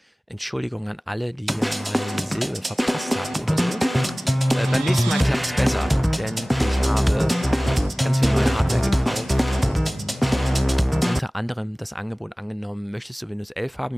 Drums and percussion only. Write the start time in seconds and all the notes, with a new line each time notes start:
1.48 kick, closed hi-hat, shaker
1.62 snare, shaker
1.72 closed hi-hat, shaker
1.85 closed hi-hat, shaker
1.95 snare, closed hi-hat, shaker
2.08 shaker
2.18 kick, closed hi-hat, shaker
2.31 kick, shaker
2.41 closed hi-hat, shaker
2.55 shaker
2.65 closed hi-hat, shaker
2.78 snare, shaker
2.88 snare, closed hi-hat, shaker
3.01 shaker
3.11 snare, closed hi-hat, shaker
3.25 shaker
3.35 kick, closed hi-hat, shaker
3.48 kick, shaker
3.58 snare, closed hi-hat, shaker
3.71 shaker
3.81 snare, closed hi-hat, shaker
3.94 snare, shaker
4.04 kick, closed hi-hat, shaker
4.18 shaker
4.27 closed hi-hat, shaker
4.41 closed hi-hat, shaker
4.50 snare, closed hi-hat, shaker
4.64 shaker
4.74 kick, closed hi-hat, shaker
4.88 kick, shaker
4.97 closed hi-hat, shaker
5.11 shaker
5.20 kick, closed hi-hat, crash, shaker
5.34 snare, shaker
5.44 closed hi-hat, shaker
5.57 closed hi-hat, shaker
5.66 snare, closed hi-hat, shaker
5.81 shaker
5.90 kick, closed hi-hat, shaker
6.04 kick, shaker
6.13 closed hi-hat, shaker
6.27 shaker
6.37 closed hi-hat, shaker
6.50 snare, shaker
6.60 snare, closed hi-hat, shaker
6.74 shaker
6.83 closed hi-hat, shaker
6.97 closed hi-hat, shaker
7.07 kick, closed hi-hat, shaker
7.20 shaker
7.29 snare, closed hi-hat, shaker
7.43 shaker
7.53 snare, closed hi-hat, shaker
7.66 snare, shaker
7.77 kick, closed hi-hat, shaker
7.90 shaker
7.99 closed hi-hat, shaker
8.13 shaker
8.23 snare, closed hi-hat, shaker
8.36 snare, shaker
8.46 snare, closed hi-hat, shaker
8.59 kick, shaker
8.70 closed hi-hat, shaker
8.83 shaker
8.92 kick, closed hi-hat, shaker
9.06 snare, shaker
9.16 closed hi-hat, shaker
9.29 closed hi-hat, shaker
9.39 snare, closed hi-hat, shaker
9.53 shaker
9.63 kick, closed hi-hat, shaker
9.75 kick, shaker
9.86 closed hi-hat, shaker
9.99 shaker
10.09 closed hi-hat, shaker
10.22 snare, shaker
10.32 snare, closed hi-hat, shaker
10.46 shaker
10.55 closed hi-hat, shaker
10.69 closed hi-hat, shaker
10.78 kick, closed hi-hat, shaker
10.92 shaker
11.02 snare, closed hi-hat, shaker
11.15 shaker